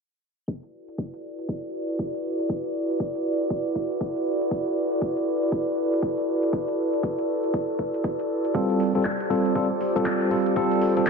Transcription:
0.48 analog synth pad E4 F#4 A4 B4 D5, kick, closed hi-hat
0.63 closed hi-hat
0.88 closed hi-hat
0.98 kick, closed hi-hat
1.14 closed hi-hat
1.39 closed hi-hat
1.49 kick, closed hi-hat
1.89 closed hi-hat
1.99 kick, closed hi-hat
2.14 closed hi-hat
2.40 closed hi-hat
2.50 kick, closed hi-hat
2.65 closed hi-hat
2.90 closed hi-hat
3.00 kick, closed hi-hat
3.15 closed hi-hat
3.40 closed hi-hat
3.50 kick, closed hi-hat
3.76 kick
3.91 closed hi-hat
4.01 kick, closed hi-hat
4.16 closed hi-hat
4.41 closed hi-hat
4.51 kick, closed hi-hat
4.66 closed hi-hat
4.92 closed hi-hat
5.02 kick, closed hi-hat
5.17 closed hi-hat
5.42 closed hi-hat
5.52 kick, closed hi-hat
5.93 closed hi-hat
6.02 kick, closed hi-hat
6.18 closed hi-hat
6.43 closed hi-hat
6.53 kick, closed hi-hat
6.68 closed hi-hat
6.93 closed hi-hat
7.03 kick, closed hi-hat
7.19 closed hi-hat
7.44 closed hi-hat
7.54 kick, closed hi-hat
7.79 kick
7.94 closed hi-hat
8.04 kick, closed hi-hat
8.19 closed hi-hat
8.45 closed hi-hat
8.55 tine electric piano G3 C4 F4 A4, analog synth pad F4 G4 C5 D5, kick, closed hi-hat
8.70 closed hi-hat
8.80 open hi-hat
8.95 tine electric piano G3 C4 F4 A4, closed hi-hat
9.05 kick, clap, closed hi-hat
9.20 closed hi-hat
9.30 tine electric piano G3 C4 F4 A4, open hi-hat
9.46 closed hi-hat
9.55 tine electric piano G3 C4 F4 A4, kick, closed hi-hat
9.81 open hi-hat
9.96 tine electric piano G3 C4 F4 A4, closed hi-hat
10.06 kick, clap, closed hi-hat
10.21 closed hi-hat
10.31 tine electric piano G3 C4 F4 A4, open hi-hat
10.46 closed hi-hat
10.56 tine electric piano G3 C4 F4 A4, kick, closed hi-hat
10.72 closed hi-hat
10.82 open hi-hat
10.97 tine electric piano G3 C4 F4 A4, closed hi-hat

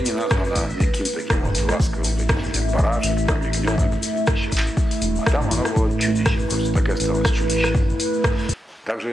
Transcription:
Already playing: analog synth pad A3 E4 B4
0.05 open hi-hat, shaker
0.20 shaker
0.31 kick, cross-stick, mid tom, shaker
0.44 shaker
0.56 analog synth bass A1, kick, open hi-hat, shaker
0.70 shaker
0.80 analog synth bass D2, kick, shaker
0.94 open hi-hat, shaker
1.05 open hi-hat, shaker
1.19 shaker
1.30 analog synth bass E1, kick, cross-stick, shaker
1.44 mid tom, shaker
1.55 analog synth bass A1, open hi-hat, shaker
1.69 cross-stick, shaker
1.80 analog synth bass A1, analog synth pad E5, kick, shaker
1.94 shaker
2.04 open hi-hat, shaker
2.19 shaker
2.29 kick, cross-stick, mid tom, shaker
2.44 shaker
2.54 analog synth bass A1, open hi-hat, shaker
2.69 shaker
2.79 kick, shaker
2.92 shaker
3.03 analog synth bass A1, open hi-hat, shaker
3.18 shaker
3.28 kick, cross-stick, shaker
3.42 shaker
3.53 open hi-hat, shaker
3.67 cross-stick, shaker
3.78 kick, mid tom, shaker
3.92 shaker
4.03 open hi-hat, shaker
4.17 shaker
4.27 kick, cross-stick, mid tom, shaker
4.42 shaker
4.52 analog synth bass A1, kick, open hi-hat, shaker
4.67 shaker
4.77 kick, shaker
4.91 open hi-hat, shaker
5.02 analog synth bass E1, open hi-hat, shaker
5.16 shaker
5.26 analog synth bass C2, kick, cross-stick, shaker
5.41 mid tom, shaker
5.51 analog synth bass A1, open hi-hat, shaker
5.65 cross-stick, shaker
5.76 analog synth bass A1, analog synth pad B4, kick, shaker
5.91 shaker
6.01 open hi-hat, shaker
6.16 shaker
6.25 kick, cross-stick, mid tom, shaker
6.39 shaker
6.50 analog synth bass A1, open hi-hat, shaker
6.65 shaker
6.75 kick, shaker
6.90 shaker
7.00 analog synth bass A1, open hi-hat, shaker
7.15 shaker
7.25 kick, cross-stick, shaker
7.40 shaker
7.50 open hi-hat, shaker
7.64 cross-stick, shaker
7.75 kick, mid tom, shaker
7.90 shaker
8.00 open hi-hat, shaker
8.14 shaker
8.24 kick, cross-stick, mid tom, shaker
8.39 shaker
8.49 analog synth bass A1, kick, open hi-hat, shaker

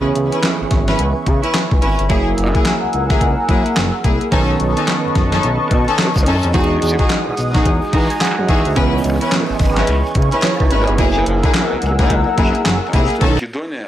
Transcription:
Already playing: analog synth bass C#2, synth keys E3 B3 C#4 G#4, analog synth pad B4 E5 G#5 C#6
0.15 analog synth bass C#2, closed hi-hat
0.32 string section C#4 E4 B4, closed hi-hat
0.43 snare, clap, closed hi-hat
0.61 analog synth bass G#1
0.71 analog synth bass G#1, kick, snare, closed hi-hat
0.88 string section C#4 E4 B4, snare, closed hi-hat
0.99 analog synth bass C#2, closed hi-hat
1.26 analog synth bass C#3, kick, closed hi-hat
1.43 string section C#4 E4 B4, closed hi-hat
1.54 snare, clap, closed hi-hat
1.71 analog synth bass C#2, kick
1.82 analog synth bass G#1, string section C#4 E4 B4, closed hi-hat
1.99 analog synth bass G1, closed hi-hat
2.09 analog synth bass F#1, synth keys F#3 A#3 E4 G#4, string section A#3 E4 G#4, analog synth pad A#4 F#5 E6, kick, closed hi-hat
2.38 analog synth bass F#1, closed hi-hat
2.54 string section A#3 E4 G#4, kick, closed hi-hat
2.65 snare, clap, closed hi-hat
2.83 analog synth bass C#2
2.93 analog synth bass C#2, closed hi-hat
3.10 string section A#3 E4 G#4, kick, snare, closed hi-hat
3.21 analog synth bass C#2, kick, closed hi-hat
3.48 analog synth bass F#2, string section A#3 E4 G#4, kick, closed hi-hat
3.66 closed hi-hat
3.76 analog synth bass F#1, snare, clap, closed hi-hat
4.04 analog synth bass C2, string section A#3 E4 G#4, kick, closed hi-hat
4.21 closed hi-hat
4.31 analog synth bass B1, synth keys D#3 B3 C#4 A4, string section C#4 D#4 A4, analog synth pad B4 D#5 A5 C#6, kick, closed hi-hat
4.60 analog synth bass B1, closed hi-hat
4.77 string section C#4 D#4 A4, closed hi-hat
4.88 snare, clap, closed hi-hat
5.05 analog synth bass F#1
5.15 analog synth bass F#1, kick, snare, closed hi-hat
5.32 string section C#4 D#4 A4, snare, closed hi-hat
5.43 analog synth bass B1, closed hi-hat
5.71 analog synth bass B2, kick, closed hi-hat
5.88 string section C#4 D#4 A4, closed hi-hat
5.98 snare, clap, closed hi-hat
6.16 analog synth bass C#2, kick
6.26 analog synth bass F#2, string section C#4 D#4 A4, closed hi-hat
6.43 analog synth bass F2, closed hi-hat
6.53 analog synth bass E2, synth keys E3 G#3 D#4 F#4, string section D#4 F#4 G#4, analog synth pad G#4 D#5 F#5 D#6, kick, closed hi-hat
6.82 analog synth bass E2, closed hi-hat
6.99 string section D#4 F#4 G#4, kick, closed hi-hat
7.10 snare, clap, closed hi-hat
7.27 analog synth bass B1
7.37 analog synth bass B1, closed hi-hat
7.54 string section D#4 F#4 G#4, kick, snare, closed hi-hat
7.65 analog synth bass E2, kick, closed hi-hat
7.93 analog synth bass E3, string section D#4 F#4 G#4, synth keys A#5, kick, closed hi-hat
8.10 synth keys G#5, closed hi-hat
8.21 synth keys F#5, snare, clap, closed hi-hat
8.38 analog synth bass F#2
8.48 analog synth bass E2, string section D#4 F#4 G#4, synth keys E5, kick, closed hi-hat
8.65 analog synth bass D2, closed hi-hat
8.76 analog synth bass C#2, synth keys E3 B3 C#4 G#4, string section C#4 E4 B4, analog synth pad B4 G#5 C#6, kick, closed hi-hat
9.04 analog synth bass C#2, closed hi-hat
9.21 string section C#4 E4 B4, closed hi-hat
9.32 snare, clap, closed hi-hat
9.50 analog synth bass G#1
9.59 analog synth bass G#1, kick, snare, closed hi-hat
9.76 string section C#4 E4 B4, snare, closed hi-hat
9.87 analog synth bass C#2, closed hi-hat
10.15 analog synth bass C#3, kick, closed hi-hat
10.32 string section C#4 E4 B4, closed hi-hat
10.43 synth keys E4 C#5, snare, clap, closed hi-hat
10.60 analog synth bass C#2, synth keys D#4 B4, kick
10.71 analog synth bass G#1, string section C#4 E4 B4, closed hi-hat
10.87 analog synth bass G1, synth keys B3 G#4, closed hi-hat
10.98 analog synth bass F#1, synth keys F#3 A#3 E4 F#4, string section A#3 E4 G#4, analog synth pad A#4 F#5 E6, kick, closed hi-hat
11.07 synth keys G#4
11.26 analog synth bass F#1, closed hi-hat
11.43 string section A#3 E4 G#4, kick, closed hi-hat
11.54 snare, clap, closed hi-hat
11.72 analog synth bass C#2
11.82 analog synth bass C#2, closed hi-hat
11.99 string section A#3 E4 G#4, kick, snare, closed hi-hat
12.10 analog synth bass C#2, kick, closed hi-hat
12.37 analog synth bass F#2, string section A#3 E4 G#4, kick, closed hi-hat
12.55 closed hi-hat
12.65 analog synth bass F#1, snare, clap, closed hi-hat
12.93 analog synth bass C2, string section A#3 E4 G#4, kick, closed hi-hat
13.10 closed hi-hat
13.20 analog synth bass B1, synth keys D#3 B3 C#4 A4, string section C#4 D#4 A4, analog synth pad B4 D#5 A5 C#6, kick, closed hi-hat

